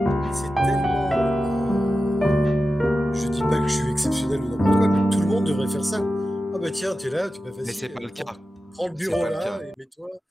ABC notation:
X:1
M:4/4
L:1/16
Q:1/4=48
K:Gm
V:1 name="Grand piano"
z2 g ^f =e4 d2 B2 A4 | A4 G8 z2 d2 |]
V:2 name="Grand piano"
^C,,2 ^C,2 [^A,G]2 G,2 D,,2 [B,G]2 D,,2 [=CE]2 | [G,,G,B,D]16 |]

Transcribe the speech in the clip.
c'est tellement. Euh... Je dis pas que je suis exceptionnel ou n'importe quoi, mais tout le monde devrait faire ça. Ah bah tiens, t'es là, tu vas vas Mais c'est pas le cas. Prends le bureau là et mets-toi.